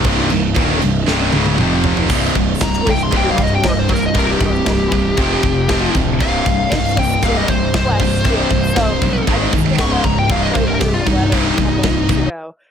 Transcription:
<<
  \new Staff \with { instrumentName = "Lead electric guitar" } { \time 4/4 \key c \minor \tempo 4 = 117 r1 | r4 bes''8 g''16 c'''16 g''16 f''16 ees''16 g''16 ees''16 c''16 bes'16 ees''16 | bes'16 g'16 g'2. r8 | f''4. g''8 f''16 ees''16 c''8 c''4~ |
c''2 r4 des'''16 c'''16 bes''16 g''16 | f''16 ees''16 c''16 bes'16 g'16 f'16 ees'2~ ees'8 | }
  \new Staff \with { instrumentName = "Distorted electric guitar" } { \clef bass \time 4/4 \key c \minor <c, g, c>8 <c, g,>8 <ees, bes, ees>8 <c, g,>8 <c, g, c>8 <des, aes, des>8 <f, c f>4 | <c, g, c>8 <c, g,>8 <c, g,>8 <c, g,>8 <c, g, c>8 <c, g,>8 <c, g,>8 <c, g,>8 | <c, g, c>8 <c, g,>8 <c, g,>8 <c, g,>8 <f, c f>8 <f, c>8 <f, c f>8 <f, c>8 | <c, g, c>8 <c, g,>8 <c, g,>8 <c, g,>8 <c, g, c>8 <c, g,>8 <c, g,>8 <c, g,>8 |
<c, g, c>8 <c, g,>8 <c, g,>8 <c, g,>8 <aes, ees aes>8 <aes, ees>8 <des, aes, des>8 <des, aes,>8 | <c, g, c>8 <c, g,>8 <c, g,>8 <c, g,>8 <c, g, c>8 <c, g,>8 <c, g,>8 <c, g,>8 | }
  \new Staff \with { instrumentName = "Distorted electric guitar" } { \clef bass \time 4/4 \key c \minor <c, g, c>8 <c, g,>8 <ees, bes, ees>8 <c, g,>8 <c, g, c>8 <des, aes, des>8 <f, c f>4 | <c, g, c>8 <c, g,>8 <c, g,>8 <c, g,>8 <c, g, c>8 <c, g,>8 <c, g,>8 <c, g,>8 | <c, g, c>8 <c, g,>8 <c, g,>8 <c, g,>8 <f, c f>8 <f, c>8 <f, c f>8 <f, c>8 | <c, g, c>8 <c, g,>8 <c, g,>8 <c, g,>8 <c, g, c>8 <c, g,>8 <c, g,>8 <c, g,>8 |
<c, g, c>8 <c, g,>8 <c, g,>8 <c, g,>8 <aes, ees aes>8 <aes, ees>8 <des, aes, des>8 <des, aes,>8 | <c, g, c>8 <c, g,>8 <c, g,>8 <c, g,>8 <c, g, c>8 <c, g,>8 <c, g,>8 <c, g,>8 | }
  \new Staff \with { instrumentName = "Distorted electric guitar" } { \clef bass \time 4/4 \key c \minor <c, g, c>8 <c, g,>8 <ees, bes, ees>8 <c, g,>8 <c, g, c>8 <des, aes, des>8 <f, c f>4 | <c, g, c>2 <c, g, c>2 | <c, g, c>2 <f, c f>4 <f, c f>4 | <c, g, c>2 <c, g, c>2 |
<c, g, c>2 <aes, ees aes>4 <des, aes, des>4 | <c, g, c>2 <c, g, c>2 | }
  \new Staff \with { instrumentName = "Picked electric bass" } { \clef bass \time 4/4 \key c \minor c,,8 c,,8 ees,,8 c,,8 c,,8 des,,8 f,,4 | c,,8 c,,8 c,,8 c,,8 c,,8 c,,8 c,,8 c,,8 | c,,8 c,,8 c,,8 c,,8 f,,8 f,,8 f,,8 d,,8 | c,,8 c,,8 c,,8 c,,8 c,,8 c,,8 c,,8 c,,8 |
c,,8 c,,8 c,,8 b,,8 aes,,8 c,,8 des,,8 des,,8 | c,,8 c,,8 c,,8 c,,8 c,,8 c,,8 c,,8 c,,8 | }
  \new DrumStaff \with { instrumentName = "Drums" } \drummode { \time 4/4 <cymc bd>8 cymc8 <cymc bd>8 cymc8 sn8 tommh16 tommh16 toml8 tomfh16 tomfh16 | <cymc bd>8 <cymc bd>8 <cymc bd sn>8 <cymc bd>8 <cymc bd>8 <cymc bd>8 <cymc bd sn>8 <cymc bd>8 | <cymc bd>8 <cymc bd>8 <cymc bd sn>8 <cymc bd>8 <cymc bd>8 <cymc bd>8 <cymc bd sn>8 <cymc bd>8 | <cymc bd>8 <cymc bd>8 <cymc bd sn>8 <cymc bd>8 <cymc bd>8 <cymc bd>8 <cymc bd sn>8 <cymc bd>8 |
<cymc bd>8 <cymc bd>8 <cymc bd sn>8 <cymc bd>8 <cymc bd>8 <cymc bd>8 <cymc bd sn>8 <cymc bd>8 | <cymc bd>8 <cymc bd>8 <cymc bd sn>8 <cymc bd>8 <cymc bd>8 <cymc bd>8 <cymc bd sn>8 <cymc bd>8 | }
>>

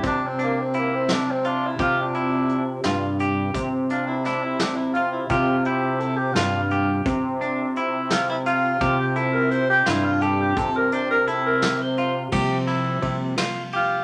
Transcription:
<<
  \new Staff \with { instrumentName = "Clean electric guitar" } { \time 5/8 \key c \mixolydian \tempo 4 = 86 g'8 d'8 e'4 f'8 | g'8 e'4 f'8 g'8~ | g'8 d'8 e'4 f'8 | g'8 e'4 f'8 g'8~ |
g'8 d'8 e'4 f'8 | g'8 e'4 f'8 g'8~ | g'8 d'8 e'4 f'8 | g'8 e'4 f'8 g'8 | }
  \new Staff \with { instrumentName = "Tenor saxophone" } { \time 5/8 \key c \mixolydian d'16 c'16 bes16 c'16 bes16 c'16 d'16 c'16 d'16 e'16 | f'16 d'4 r4 r16 | r8 f'16 e'16 d'16 e'16 d'16 e'16 f'16 e'16 | f'8 g'8 a'16 g'16 f'4 |
r4. f'16 e'16 f'8~ | f'16 g'16 a'16 bes'16 c''16 g'16 e'16 f'16 a'16 g'16 | a'16 bes'16 c''16 bes'16 a'16 bes'8 c''8 r16 | r2 f'8 | }
  \new Staff \with { instrumentName = "Tine electric piano" } { \time 5/8 \key c \mixolydian <c c' f' g'>2~ <c c' f' g'>8 | <c c' f' g'>2~ <c c' f' g'>8~ | <c c' f' g'>2~ <c c' f' g'>8 | <c c' f' g'>2~ <c c' f' g'>8~ |
<c c' f' g'>2~ <c c' f' g'>8 | <c c' f' g'>2~ <c c' f' g'>8~ | <c c' f' g'>2~ <c c' f' g'>8 | <c f g bes>2~ <c f g bes>8 | }
  \new Staff \with { instrumentName = "Analog synth bass" } { \clef bass \time 5/8 \key c \mixolydian c2~ c8 | c4. g,4 | c2~ c8 | c4. g,4 |
c2~ c8 | c4. g,4 | c2~ c8 | c4 c8 r4 | }
  \new DrumStaff \with { instrumentName = "Drums" } \drummode { \time 5/8 <hh bd>8 hh8 hh8 <hh sn>8 hh8 | <hh bd>8 hh8 hh8 <hh sn>8 hh8 | <hh bd>8 hh8 <hh sn>8 <hh sn>8 hh8 | <hh bd>8 hh8 hh8 <hh sn>8 hh8 |
<hh bd>8 hh8 hh8 <hh sn>8 hh8 | <hh bd>8 hh8 hh8 <hh sn>8 hh8 | <hh bd>8 hh8 hh8 <hh sn>8 hh8 | <cymc bd>8 cymr8 <bd cymr>8 <cymr sn>8 cymr8 | }
>>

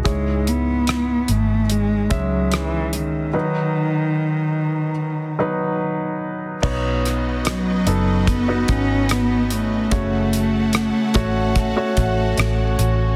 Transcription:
<<
  \new Staff \with { instrumentName = "String section" } { \time 4/4 \key b \mixolydian \tempo 4 = 73 << { r1 | r1 | <fis' b' dis''>1 | <fis' a' fis''>1 | } \\ { r1 | r1 | cis'1~ | cis'1 | } >> }
  \new Staff \with { instrumentName = "Upright piano" } { \time 4/4 \key b \mixolydian <e' gis' cis''>2 r8 <gis cis' e''>4. | <fis dis' b'>2 r8 <fis dis' b'>4. | <b dis' cis''>4. <b dis' a'>8. <b dis' fis'>4.~ <b dis' fis'>16 | <a fis' cis''>4. <a fis' cis''>8. <a fis' cis''>4.~ <a fis' cis''>16 | }
  \new Staff \with { instrumentName = "Upright piano" } { \clef bass \time 4/4 \key b \mixolydian gis,4. r2 r8 | r1 | r1 | cis4. r2 r8 | }
  \new Staff \with { instrumentName = "Cello" } { \clef bass \time 4/4 \key b \mixolydian gis8 b4 a8 gis8 fis8 e8 dis8~ | dis2. r4 | r4 fis4 b8 cis'8 b8 a8~ | a2.~ a8 r8 | }
  \new Staff \with { instrumentName = "Fingered electric bass" } { \clef bass \time 4/4 \key b \mixolydian cis,4. gis,,4 cis,4. | r1 | b,,4. fis,,4 gis,,4. | fis,,4~ fis,,16 r16 a,,8. r16 a,,8 a,,8 a,,8 | }
  \new DrumStaff \with { instrumentName = "Drums" } \drummode { \time 4/4 <hh bd>8 hh8 <hh ss>8 hh8 hh8 <hh bd>8 <hh ss>8 hh8 | r4 r4 r4 r4 | <cymc bd>8 <hh ss>8 <hh ss>8 hh8 <hh bd>8 <hh bd>8 <hh ss>8 hh8 | <hh bd>8 hh8 <hh ss>8 <hh bd>8 <hh bd>8 <hh bd>8 <hh ss>8 hh8 | }
>>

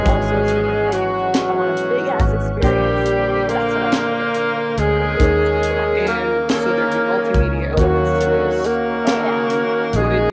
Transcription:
<<
  \new Staff \with { instrumentName = "Horn section" } { \time 6/8 \key dis \phrygian \tempo 4. = 47 << { gis'4 fis'8 fis'4 r8 | g'4 ais'4. gis'8~ | gis'4 ais'8 ais'4 r8 | fis'4 ais'4. gis'8 | } \\ { <b cis'>4 r8 <b cis'>4. | <bis d'>4 <d' eis'>4. cis'8~ | cis'4 r8 cis'4. | <ais cis'>4 <cis' fis'>4. dis'8 | } >> }
  \new Staff \with { instrumentName = "Grand piano" } { \time 6/8 \key dis \phrygian <gis e' fis' cis''>2. | <d ais bis' g''>2. | <ais dis' gis' cis''>2. | <ais dis' fis' cis''>2. | }
  \new Staff \with { instrumentName = "Grand piano" } { \clef bass \time 6/8 \key dis \phrygian gis,4. r4. | ais,4. r4. | dis4. r4. | dis4. r4. | }
  \new Staff \with { instrumentName = "Tonewheel organ" } { \time 6/8 \key dis \phrygian <e gis cis' fis'>2. | <d ais bis' g''>2. | <dis ais cis' gis'>2. | <dis ais cis' fis'>2. | }
  \new Staff \with { instrumentName = "Tenor saxophone" } { \clef bass \time 6/8 \key dis \phrygian gis4 fis8 fis4 r8 | g4 ais4. gis8~ | gis4 ais8 ais4 r8 | fis4 ais4. gis8 | }
  \new Staff \with { instrumentName = "Fingered electric bass" } { \clef bass \time 6/8 \key dis \phrygian gis,,2~ gis,,8 gis,,8 | ais,,2~ ais,,8 d,8 | dis,2~ dis,8 cis,8 | dis,2~ dis,8 ais,,8 | }
  \new DrumStaff \with { instrumentName = "Drums" } \drummode { \time 6/8 <hh bd>8 hh8 hh8 <hh sn>8 hh8 <hh bd>8 | <hh bd>8 hh8 hh8 <hh sn>8 hh8 hh8 | <hh bd>8 hh8 hh8 <hh sn>8 hh8 <hh bd>8 | <hh bd>8 hh8 hh8 <hh sn>8 hh8 hh8 | }
>>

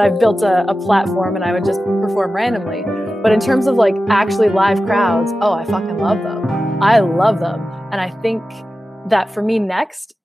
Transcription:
<<
  \new Staff \with { instrumentName = "Grand piano" } { \time 4/4 \key c \minor \tempo 4 = 149 <c' g' d''>1 | <g f' b'>2. <g f' b'>4 | <g f' g'>1 | <bes aes' d''>1 |
<c g ees'>1~ | <c g ees'>1 | }
  \new Staff \with { instrumentName = "Nylon-string guitar" } { \time 4/4 \key c \minor <c' c''>8 <f f'>4. <g g'>8 <f f'>8 <ees' ees''>8 <f f'>8 | <g g'>8 <g g'>4. <f f'>8 <ees' ees''>8 <d' d''>8 <ees' ees''>8 | <f f'>8 <g g'>4. <aes aes'>8 <g g'>8 <f f'>8 <g g'>8 | <bes bes'>8 <bes bes'>4. <aes aes'>8. <g g'>16 <f f'>4 |
ees2. r4 | r1 | }
>>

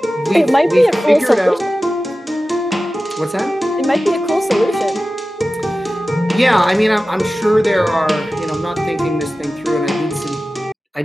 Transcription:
<<
  \new Staff \with { instrumentName = "Nylon-string guitar" } { \time 4/4 \key f \minor \tempo 4 = 134 bes'8 aes'8 bes'8 c''8 bes'8 aes'4 g'8 | f'8 des'8 ees'8 f'8 f'8 aes'4 g'8 | f'8 ees'8 f'8 g'8 f'8 g'8 aes'4 | bes'8 g'8 aes'8 bes'8 bes'8 des''4 c''8 |
bes'8 aes'8 bes'8 c''8 bes'8 aes'4 g'8 | f'8 des'8 ees'8 f'8 f'8 aes'4 g'8 | }
  \new Staff \with { instrumentName = "808-style bass" } { \clef bass \time 4/4 \key f \minor r1 | r1 | r1 | bes,,8 bes,,4 f4 bes,,8 bes,,4 |
bes,,8. bes,,8 bes,16 bes,,8. des,16 bes,,8 bes,,8 bes,,8 | f,,8 aes,,4~ aes,,16 r8. f,,8 f,,4 | }
  \new DrumStaff \with { instrumentName = "Drums" } \drummode { \time 4/4 hh8 hh8 hh8 hh8 <hc hh sn>8 hh32 hh32 hh32 hh32 hh8 hh8 | hh8 hh8 hh8 hh8 <hc hh sn>8 hh32 hh32 hh32 hh32 hh8 hh8 | hh8 hh16 sn16 hh8 hh8 \tuplet 3/2 { <hc hh sn>16 r16 r16 hh16 hh16 hh16 } hh8 hh8 | <hh bd>8 <hh bd>8 hh8 hh8 <hc hh sn>8 <hh bd>32 hh32 hh32 hh32 hh8 hh8 |
<hh bd>8 hh16 bd16 hh8 hh8 <hc hh sn>8 <hh bd>32 hh32 hh32 hh32 <hh bd>8 <hh bd>8 | <hh bd>8 <hh bd>8 hh8 hh8 <hc hh sn>8 <hh bd>32 hh32 hh32 hh32 hh8 hh8 | }
>>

